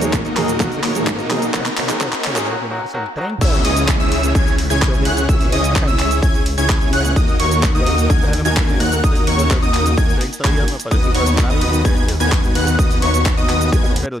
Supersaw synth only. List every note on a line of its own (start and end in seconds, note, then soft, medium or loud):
0.00 0.22 A#3 medium
0.00 0.22 D#4 medium
0.00 0.22 F#4 medium
0.00 0.22 A#4 medium
0.00 0.22 C#5 medium
0.25 0.57 A#3 medium
0.25 0.57 D#4 medium
0.25 0.57 F#4 medium
0.25 0.57 A#4 medium
0.25 0.57 D#5 medium
0.60 0.81 A#3 medium
0.60 0.81 D#4 medium
0.60 0.81 F#4 medium
0.60 0.81 A#4 medium
0.60 0.81 D#5 medium
0.84 1.16 A#3 medium
0.84 1.16 D#4 medium
0.84 1.16 F#4 medium
0.84 1.16 A#4 medium
0.84 1.16 C#5 medium
1.19 1.51 A#3 medium
1.19 1.51 D#4 medium
1.19 1.51 F#4 medium
1.19 1.51 A#4 medium
1.19 1.51 D#5 medium
1.54 1.74 A#3 medium
1.54 1.74 D#4 medium
1.54 1.74 F#4 medium
1.54 1.74 A#4 medium
1.54 1.74 D#5 medium
1.77 1.99 A#3 medium
1.77 1.99 D#4 medium
1.77 1.99 F#4 medium
1.77 1.99 A#4 medium
1.77 1.99 C#5 medium
2.01 2.21 A#3 medium
2.01 2.21 D#4 medium
2.01 2.21 F#4 medium
2.01 2.21 A#4 medium
2.01 2.21 D#5 medium
2.24 2.46 A#3 medium
2.24 2.46 D#4 medium
2.24 2.46 F#4 medium
2.24 2.46 A#4 medium
2.24 2.46 C#5 medium
3.41 3.62 C#4 medium
3.41 3.62 E4 medium
3.41 3.62 G#4 medium
3.41 3.62 C#5 medium
3.41 3.62 E5 medium
3.65 3.97 C#4 medium
3.65 3.97 E4 medium
3.65 3.97 G#4 medium
3.65 3.97 C#5 medium
3.65 3.97 D#5 medium
4.00 4.32 C#4 medium
4.00 4.32 E4 medium
4.00 4.32 G#4 medium
4.00 4.32 C#5 medium
4.00 4.32 E5 loud
4.35 4.54 C#4 loud
4.35 4.54 E4 medium
4.35 4.54 G#4 medium
4.35 4.54 C#5 medium
4.35 4.54 G#5 loud
4.70 5.02 C#4 medium
4.70 5.03 E4 medium
4.70 5.02 G#4 medium
4.70 5.03 C#5 medium
4.70 5.03 G#5 loud
5.05 5.26 C#4 medium
5.05 5.26 E4 medium
5.05 5.26 G#4 medium
5.05 5.26 C#5 medium
5.05 5.26 F#5 medium
5.29 5.49 C#4 medium
5.29 5.49 E4 medium
5.29 5.49 G#4 medium
5.29 5.49 C#5 medium
5.29 5.49 E5 medium
5.52 5.84 C#4 medium
5.52 5.84 E4 medium
5.52 5.84 G#4 medium
5.52 5.84 C#5 medium
5.52 5.84 D#5 medium
5.87 6.20 C#4 medium
5.87 6.20 E4 medium
5.87 6.20 G#4 medium
5.87 6.20 C#5 medium
5.87 6.20 E5 medium
6.22 6.41 C#4 loud
6.22 6.41 E4 medium
6.22 6.41 G#4 medium
6.22 6.41 C#5 medium
6.22 6.41 G#5 loud
6.58 6.90 C#4 medium
6.58 6.90 E4 medium
6.58 6.90 G#4 medium
6.58 6.90 C#5 medium
6.58 6.90 G#5 loud
6.93 7.13 C#4 medium
6.93 7.13 E4 medium
6.93 7.13 G#4 medium
6.93 7.13 C#5 medium
6.93 7.13 F#5 medium
7.16 7.37 A#3 medium
7.16 7.37 D#4 medium
7.16 7.37 F#4 medium
7.16 7.37 A#4 medium
7.16 7.37 D#5 medium
7.40 7.72 A#3 medium
7.40 7.72 D#4 medium
7.40 7.72 F#4 medium
7.40 7.72 A#4 medium
7.40 7.72 C#5 medium
7.75 8.07 A#3 medium
7.75 8.07 D#4 medium
7.75 8.07 F#4 medium
7.75 8.07 A#4 medium
7.75 8.07 D#5 loud
8.10 8.29 A#3 loud
8.10 8.29 D#4 medium
8.10 8.29 F#4 medium
8.10 8.29 A#4 loud
8.10 8.29 G#5 loud
8.45 8.77 A#3 medium
8.45 8.77 D#4 medium
8.45 8.77 F#4 medium
8.45 8.77 A#4 medium
8.45 8.77 G#5 loud
8.80 9.01 A#3 medium
8.80 9.01 D#4 medium
8.80 9.01 F#4 medium
8.80 9.01 A#4 medium
8.80 9.01 F#5 medium
9.04 9.24 A#3 medium
9.04 9.24 D#4 medium
9.04 9.24 F#4 medium
9.04 9.24 A#4 medium
9.04 9.24 D#5 medium
9.27 9.59 A#3 medium
9.27 9.59 D#4 medium
9.27 9.59 F#4 medium
9.27 9.59 A#4 medium
9.27 9.59 C#5 medium
9.62 9.95 A#3 medium
9.62 9.95 D#4 medium
9.62 9.95 F#4 medium
9.62 9.95 A#4 medium
9.62 9.95 D#5 medium
9.97 10.16 A#3 loud
9.97 10.16 D#4 medium
9.97 10.16 F#4 medium
9.97 10.16 A#4 medium
9.97 10.16 G#5 loud
10.44 10.63 A#3 loud
10.44 10.63 D#4 medium
10.44 10.63 F#4 loud
10.44 10.63 A#4 medium
10.44 10.63 G#5 loud
10.91 11.12 B3 medium
10.91 11.12 D#4 medium
10.91 11.12 F#4 medium
10.91 11.12 B4 medium
10.91 11.12 D#5 medium
11.15 11.47 B3 medium
11.15 11.47 D#4 medium
11.15 11.47 F#4 medium
11.15 11.47 B4 medium
11.15 11.47 C#5 medium
11.50 11.82 B3 medium
11.50 11.82 D#4 medium
11.50 11.82 F#4 medium
11.50 11.82 B4 medium
11.50 11.82 D#5 medium
11.85 12.04 B3 loud
11.85 12.04 D#4 loud
11.85 12.04 F#4 medium
11.85 12.04 B4 medium
11.85 12.04 G#5 loud
12.20 12.52 B3 medium
12.20 12.52 D#4 medium
12.20 12.52 F#4 medium
12.20 12.52 B4 medium
12.20 12.52 G#5 loud
12.55 12.76 B3 medium
12.55 12.76 D#4 medium
12.55 12.76 F#4 medium
12.55 12.76 B4 medium
12.55 12.76 F#5 medium
12.79 12.99 B3 medium
12.79 12.99 D#4 medium
12.79 12.99 F#4 medium
12.79 12.99 B4 medium
12.79 12.99 D#5 medium
13.02 13.34 B3 medium
13.02 13.34 D#4 medium
13.02 13.34 F#4 medium
13.02 13.34 B4 medium
13.02 13.34 C#5 medium
13.37 13.70 B3 medium
13.37 13.70 D#4 medium
13.37 13.70 F#4 medium
13.37 13.70 B4 medium
13.37 13.70 D#5 loud
13.72 13.91 B3 loud
13.72 13.91 D#4 medium
13.72 13.91 F#4 medium
13.72 13.91 B4 medium
13.72 13.91 G#5 loud